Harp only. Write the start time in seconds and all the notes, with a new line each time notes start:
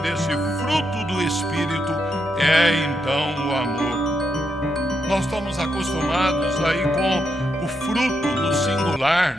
Already playing: G4 E5 F#5 G5
0.04 D5
0.18 E5
0.32 G5
0.46 F#5
0.60 E5
0.74 F#5
0.88 B4
1.02 E5
1.15 F#5
1.30 B4
1.43 G4
1.57 E5
1.71 D5
1.85 F#5
1.99 E5
2.12 G4
2.26 D5
2.40 E5
2.54 G5
2.68 F#5
2.82 E5
2.95 F#5
3.10 B4
3.24 E5
3.38 F#5
3.52 B4
3.66 G4
3.80 D#5
3.94 D5
4.07 G5
4.21 D#5
4.35 G4
4.49 D5
4.62 D#5
4.76 C6
4.90 G5
5.04 D#5
5.18 G5
5.32 C5
5.45 D#5
5.59 G5
5.74 C5
5.88 G4
6.01 D#5
6.15 D5
6.29 G5
6.43 D#5
6.56 G4
6.70 D5
6.84 D#5
6.98 C6
7.12 G5
7.25 D#5
7.40 G5
7.53 C5
7.68 D#5
7.81 G5
7.96 C5
8.09 G4
8.23 E5
8.37 D5
8.51 F#5
8.65 E5
8.79 G4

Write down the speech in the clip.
desse fruto do Espírito é então o amor. Nós estamos acostumados aí com o fruto no singular,